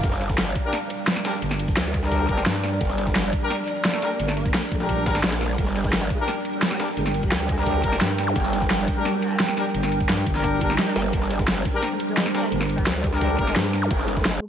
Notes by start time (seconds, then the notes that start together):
0.03 G1 G3 D4 A#4 D5, kick, closed hi-hat, ride
0.12 snare
0.21 snare, closed hi-hat, ride
0.29 kick, snare
0.38 snare, closed hi-hat, ride
0.47 snare
0.55 kick, closed hi-hat, ride
0.64 D4 G4 A#4
0.73 snare, closed hi-hat, ride
0.90 closed hi-hat, ride
0.99 ride
1.07 snare, closed hi-hat, ride
1.16 snare, ride
1.25 D4 G4 A#4, snare, closed hi-hat, ride
1.33 snare
1.42 G1, closed hi-hat, ride
1.51 snare
1.59 closed hi-hat, ride
1.68 kick, ride
1.77 D2, snare, closed hi-hat, ride
1.94 kick, closed hi-hat, ride
2.03 D4 G4 A#4, snare
2.11 kick, closed hi-hat, ride
2.29 G1 D4 G4 A#4, kick, closed hi-hat, ride
2.37 snare
2.46 G2, snare, closed hi-hat, open hi-hat
2.55 snare
2.63 snare, closed hi-hat, ride
2.81 G1, kick, closed hi-hat, ride
2.89 snare
2.98 snare, closed hi-hat, ride
3.07 kick, snare
3.15 snare, closed hi-hat, ride
3.24 snare
3.33 kick, closed hi-hat, ride
3.42 D4 G4 A#4
3.50 snare, closed hi-hat, ride
3.68 closed hi-hat, ride
3.76 ride
3.85 snare, closed hi-hat, ride
3.94 snare, ride
4.02 D4 G4 A#4, snare, closed hi-hat, ride
4.11 ride
4.20 G1, closed hi-hat, ride
4.28 snare
4.37 closed hi-hat, ride
4.46 kick, ride
4.54 snare, closed hi-hat, ride
4.72 A#1, kick, closed hi-hat, ride
4.80 D4 G4 A#4, snare
4.89 kick, closed hi-hat, ride
5.06 D4 G4 A#4, kick, snare, closed hi-hat, ride
5.15 snare, ride
5.24 A#1, snare, closed hi-hat, ride
5.32 snare, ride
5.41 snare, closed hi-hat, ride
5.58 G1 G5, kick, closed hi-hat, ride
5.67 snare
5.76 snare, closed hi-hat, ride
5.84 kick, snare
5.93 snare, closed hi-hat, ride
6.02 snare
6.10 kick, closed hi-hat, ride
6.19 D4 G4 A#4
6.28 snare, closed hi-hat, ride
6.45 closed hi-hat, ride
6.54 ride
6.62 snare, closed hi-hat, ride
6.71 snare, ride
6.80 D4 G4 A#4, snare, closed hi-hat, ride
6.88 snare
6.97 G1, closed hi-hat, ride
7.06 snare
7.14 closed hi-hat, ride
7.23 kick, ride
7.32 D2, snare, closed hi-hat, ride
7.49 kick, closed hi-hat, ride
7.58 D4 G4 A#4, snare
7.66 kick, closed hi-hat, ride
7.84 G1 D4 G4 A#4, kick, closed hi-hat, ride
7.92 snare
8.01 G2, snare, closed hi-hat, open hi-hat
8.10 snare
8.18 snare, closed hi-hat, ride
8.27 zap
8.36 G1, kick, closed hi-hat, ride
8.44 snare
8.53 snare, closed hi-hat, ride
8.62 kick, snare
8.70 snare, closed hi-hat, ride
8.79 snare
8.88 kick, closed hi-hat, ride
8.96 D4 G4 A#4
9.05 snare, closed hi-hat, ride
9.22 closed hi-hat, ride
9.31 ride
9.40 snare, closed hi-hat, ride
9.48 snare, ride
9.57 D4 G4 A#4, snare, closed hi-hat, ride
9.66 ride
9.74 G1, closed hi-hat, ride
9.83 snare
9.92 closed hi-hat, ride
10.00 kick, ride
10.09 G2, snare, closed hi-hat, ride
10.26 G1, kick, closed hi-hat, ride
10.35 D4 G4 A#4, snare
10.44 kick, closed hi-hat, ride, swell
10.61 G1 D4 G4 A#4, kick, closed hi-hat, ride
10.70 snare
10.79 snare, closed hi-hat
10.96 G1, snare, closed hi-hat, ride
11.13 G1 C5, kick, closed hi-hat, ride
11.22 snare
11.31 snare, closed hi-hat, ride
11.39 kick, snare
11.48 snare, closed hi-hat, ride
11.57 snare
11.65 kick, closed hi-hat, ride
11.74 D4 G4 A#4
11.83 snare, closed hi-hat, ride
12.00 closed hi-hat, ride
12.09 ride
12.17 snare, closed hi-hat, ride
12.26 snare, ride
12.35 D4 G4 A#4, snare, closed hi-hat, ride
12.43 snare
12.52 G1, closed hi-hat, ride
12.61 snare
12.69 closed hi-hat, ride
12.78 kick, ride
12.87 D2, snare, closed hi-hat, ride
13.04 kick, closed hi-hat, ride
13.13 D4 G4 A#4, snare
13.21 kick, closed hi-hat, ride
13.39 G1 D4 G4 A#4, kick, closed hi-hat, ride
13.47 snare
13.56 G2, snare, closed hi-hat, open hi-hat
13.65 snare
13.73 snare, closed hi-hat, ride
13.82 zap
13.91 G1 F5, kick, closed hi-hat, ride
13.99 snare
14.08 snare, closed hi-hat, ride
14.17 kick, snare
14.25 snare, closed hi-hat, ride
14.34 snare